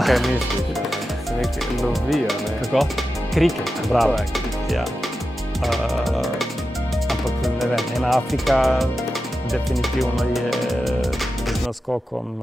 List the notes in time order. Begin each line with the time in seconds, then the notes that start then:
Already playing: A#2 D#3 G3 A#3 C4 D#4 A#4 D#5, reverse cymbal
0.07 C2, kick, closed hi-hat, shaker
0.16 snare, shaker
0.23 A#2 D#3 G3 C4, snare, closed hi-hat, shaker
0.41 G1, snare, closed hi-hat, shaker
0.50 snare
0.57 F1 D#3 G#3 C4 D#4 F4 G4 G#4 C5, kick, closed hi-hat, shaker
0.75 F5, closed hi-hat, high bongo, shaker
0.85 high bongo
0.92 snare, closed hi-hat, shaker
1.02 snare, shaker
1.09 D#5, kick, snare, closed hi-hat, high bongo, shaker
1.26 F1 F5, closed hi-hat, shaker
1.44 D5, kick, closed hi-hat, shaker
1.53 shaker
1.61 snare, closed hi-hat, shaker
1.70 snare, high bongo
1.77 D#3 G#3 C4 D#4 C5, closed hi-hat, shaker
1.94 F1 D#3 G#3 C4 F4 C5, kick, closed hi-hat, shaker
2.12 closed hi-hat, high bongo, shaker
2.29 D#5, snare, closed hi-hat, shaker
2.39 snare, shaker
2.46 kick, closed hi-hat, high bongo, shaker
2.64 closed hi-hat, shaker
2.81 G#1, kick, closed hi-hat, shaker
2.90 C2, snare, shaker
2.98 snare, closed hi-hat, shaker
3.14 F1 D#3 G#3 C4 D#4, closed hi-hat, shaker
3.31 F1 D#3 G#3 C4 F4, kick, closed hi-hat, shaker
3.49 closed hi-hat, high bongo, shaker
3.58 high bongo
3.67 snare, closed hi-hat, shaker
3.76 snare, shaker
3.83 kick, snare, closed hi-hat, high bongo, shaker
4.01 F1, closed hi-hat, shaker
4.18 kick, closed hi-hat, shaker
4.27 shaker
4.35 snare, closed hi-hat, shaker
4.44 snare, high bongo
4.52 D#3 G#3 C4 D#4, closed hi-hat, shaker
4.68 F1 D#3 G#3 C4 F4, kick, closed hi-hat, shaker
4.86 closed hi-hat, high bongo, shaker
5.03 snare, closed hi-hat, shaker
5.13 snare, shaker
5.20 kick, closed hi-hat, high bongo, shaker
5.38 F1, closed hi-hat, shaker
5.55 F2, kick, closed hi-hat, shaker
5.64 snare, shaker
5.72 C2, snare, closed hi-hat, shaker
5.89 A#2 D#3 G3 A#3 C4 A#4, closed hi-hat, shaker
5.98 high bongo
6.05 C2 A#2 D#3 G3 C4 A#4, kick, closed hi-hat, shaker
6.24 C5, closed hi-hat, high bongo, shaker
6.33 high bongo
6.41 snare, closed hi-hat, shaker
6.50 snare, shaker
6.58 D#5, kick, snare, closed hi-hat, high bongo, shaker
6.75 C2 F5, closed hi-hat, shaker
6.92 D#5, kick, closed hi-hat, shaker
7.02 shaker
7.10 snare, closed hi-hat, shaker
7.19 snare, high bongo
7.26 A#2 D#3 G3 A#3, closed hi-hat, shaker
7.42 C2 A#2 D#3 G3 C4 D#5, kick, closed hi-hat, shaker
7.61 C5, closed hi-hat, high bongo, shaker
7.78 snare, closed hi-hat, shaker
7.87 snare, shaker
7.95 kick, closed hi-hat, high bongo, shaker
8.12 closed hi-hat, shaker
8.30 D#2, kick, closed hi-hat, shaker
8.39 G1, snare, shaker
8.47 snare, closed hi-hat, shaker
8.63 C2 A#2 D#3 G3 A#3, closed hi-hat, shaker
8.79 C2 A#2 D#3 G3 C4 C5, kick, closed hi-hat, shaker
8.98 F5, closed hi-hat, high bongo, shaker
9.08 high bongo
9.15 snare, closed hi-hat, shaker
9.24 snare, shaker
9.32 D#5, kick, snare, closed hi-hat, high bongo, shaker
9.50 C2 D5, closed hi-hat, shaker
9.67 kick, closed hi-hat, shaker
9.76 shaker
9.84 snare, closed hi-hat, shaker
9.93 snare, high bongo
10.00 A#2 D#3 G3 A#3, closed hi-hat, shaker
10.16 C2 A#2 D#3 G3 C4 D#5, kick, closed hi-hat, shaker
10.36 closed hi-hat, high bongo, shaker
10.53 snare, closed hi-hat, shaker
10.62 snare, shaker
10.70 kick, closed hi-hat, high bongo, shaker
10.87 C2, closed hi-hat, shaker
11.04 G1, kick, closed hi-hat, shaker
11.13 snare, shaker
11.21 G1, snare, clap, closed hi-hat, shaker
11.37 A#2 D#3 G3 A#3, closed hi-hat, shaker
11.47 clap, high bongo
11.54 F1 D#3 G#3 C4 D#4 F4 G4 G#4, kick, closed hi-hat, crash, shaker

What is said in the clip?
nekaj misliš, ne, ko se nekaj lovijo. Ne. Kako? Kriket, A, bravo. to je kriket. Ja. Uh, ampak ne vem, ena Afrika definitivno je z naskokom